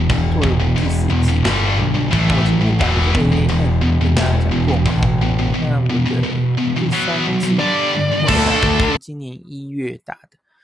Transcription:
0.09 0.42 E1 medium
0.09 0.40 E2 medium
0.09 0.40 B2 medium
0.09 kick loud
0.09 china medium
0.42 0.75 E1 medium
0.42 0.59 E2 medium
0.42 0.59 B2 medium
0.42 kick medium
0.60 0.75 E2 medium
0.60 0.75 B2 medium
0.76 1.09 E1 medium
0.76 1.07 E2 medium
0.76 1.07 B2 medium
0.76 china medium
1.10 1.44 E1 medium
1.10 1.27 E2 medium
1.10 1.27 B2 medium
1.28 1.44 E2 medium
1.28 1.45 B2 medium
1.44 1.77 G1 medium
1.44 1.77 G2 medium
1.44 1.77 D3 medium
1.44 1.77 G3 loud
1.44 snare loud
1.44 china medium
1.78 2.12 B1 medium
1.78 1.94 G2 medium
1.78 1.94 D3 medium
1.95 2.13 G2 medium
1.95 2.10 D3 medium
2.11 2.79 A1 medium
2.11 2.44 A2 loud
2.11 2.43 E3 medium
2.11 2.45 A3 loud
2.11 kick medium
2.11 china medium
2.30 kick medium
2.45 2.61 A2 medium
2.45 2.60 E3 medium
2.61 2.80 A2 medium
2.61 2.79 E3 medium
2.80 3.14 E1 loud
2.80 3.13 E2 medium
2.80 3.12 B2 loud
2.80 3.13 E3 medium
2.80 kick loud
2.80 china medium
3.13 3.48 E1 medium
3.13 3.31 E2 medium
3.13 3.31 B2 medium
3.13 kick medium
3.32 3.48 E2 medium
3.32 3.49 B2 medium
3.48 3.82 E1 medium
3.48 3.80 E2 medium
3.48 3.80 B2 medium
3.48 china medium
3.81 4.17 E1 medium
3.81 4.00 E2 medium
3.81 4.00 B2 medium
4.01 4.16 E2 medium
4.01 4.17 B2 medium
4.16 4.51 E1 medium
4.16 4.48 E2 medium
4.16 4.49 B2 medium
4.16 snare loud
4.16 china medium
4.51 4.85 E1 medium
4.51 4.68 E2 medium
4.51 4.67 B2 medium
4.68 4.85 E2 medium
4.68 4.86 B2 medium
4.85 5.52 A1 medium
4.85 5.17 E2 medium
4.85 5.18 B2 medium
4.85 kick medium
4.85 china medium
5.03 kick medium
5.22 5.38 E2 medium
5.22 5.38 B2 medium
5.39 5.53 E2 medium
5.39 5.53 B2 medium
5.54 5.85 E2 medium
5.54 5.85 B2 medium
5.90 6.05 E2 medium
5.90 6.05 B2 medium
6.06 6.22 E2 medium
6.06 6.22 B2 medium
6.23 6.54 E2 medium
6.23 6.54 B2 medium
6.58 6.75 E2 medium
6.58 6.74 B2 medium
6.77 6.92 E2 medium
6.77 6.91 B2 medium
6.93 7.24 B2 medium
6.93 7.24 F#3 loud
6.93 7.24 B3 medium
7.27 7.42 B2 medium
7.27 7.42 F#3 medium
7.43 7.59 B2 medium
7.43 7.60 F#3 medium
7.59 7.91 G2 medium
7.59 7.91 D3 medium
7.59 7.92 G3 loud
7.59 8.30 D5 loud
7.95 8.11 G2 medium
7.95 8.10 D3 medium
8.12 8.28 G2 medium
8.12 8.26 D3 medium
8.27 8.50 D2 medium
8.27 8.97 D3 medium
8.27 8.97 A3 medium
8.27 8.97 D4 loud
8.27 8.92 A4 medium
8.27 kick loud
8.27 crash loud
8.27 crash medium
8.63 8.84 D2 medium
8.63 kick medium
8.80 kick medium

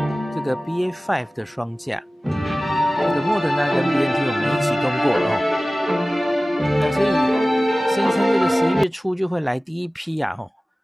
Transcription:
0.00 2.28 F4 soft
0.00 2.28 F5 soft
2.25 2.83 D2 soft
2.25 6.56 D4 soft
2.25 2.94 G4 soft
2.25 6.56 D5 soft
2.25 6.19 E6 soft
2.25 4.67 A6 soft
2.25 impact soft
2.62 2.96 A#5 soft
2.97 3.52 F3 soft
2.97 3.71 F4 soft
2.97 3.52 A4 soft
2.97 3.52 D5 soft
2.97 3.52 E5 soft
2.97 5.12 G5 soft
2.97 3.70 A5 soft
3.70 4.25 F3 soft
3.70 4.07 E4 soft
3.70 4.25 E4 soft
3.70 4.24 A4 soft
3.70 4.24 D5 soft
3.70 4.43 G5 soft
4.06 4.42 F4 soft
4.06 6.20 D5 soft
4.43 5.00 D2 soft
4.43 4.78 F4 soft
4.43 5.14 F5 soft
4.67 5.47 G#6 soft
4.78 5.14 G4 soft
5.15 5.70 F3 soft
5.15 5.70 E4 soft
5.15 5.69 A4 soft
5.15 5.50 A4 soft
5.15 5.69 D5 soft
5.15 5.88 E5 soft
5.51 5.87 G4 soft
5.87 6.42 F3 soft
5.87 6.60 F4 soft
5.87 6.41 A4 soft
5.87 6.60 D5 soft
5.87 6.41 D5 soft
5.87 6.42 E5 soft
6.60 7.17 D2 soft
6.60 8.83 C4 soft
6.60 6.95 A4 soft
6.60 8.83 C5 soft
6.60 8.83 A5 soft
6.95 7.32 G4 soft
6.95 8.83 D5 soft
6.95 7.30 A5 soft
7.32 7.87 A3 soft
7.32 7.87 E4 soft
7.32 7.68 A4 soft
7.32 7.86 A4 soft
7.32 7.86 C5 soft
7.32 8.05 G5 medium
7.68 8.77 A#4 soft
8.05 8.59 E3 soft
8.05 8.59 C4 soft
8.05 8.59 A4 soft
8.05 8.58 C5 soft
8.05 8.77 F5 medium
8.41 8.83 E6 soft
8.77 8.83 D2 medium
8.77 8.83 A4 soft
8.77 8.83 E5 medium

